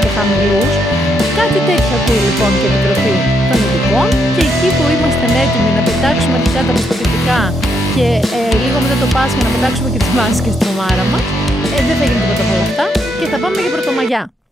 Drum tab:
CC |x---x---x---x-x-|x---x---x---x-x-|x---x---x-------|----------------|
HH |----------------|----------------|----------------|o---o---o---o---|
SD |--------o-----o-|--------o-----o-|--------o---o-oo|--------o-------|
BD |o-----------o-o-|------------o-o-|------------o---|o---o-----o---o-|

CC |----------------|x-x-x-x-x-x-x-x-|
HH |o---o---o-------|----------------|
SD |--------o------o|--------o---o---|
BD |o---o-----o-o-o-|o-o-----o-------|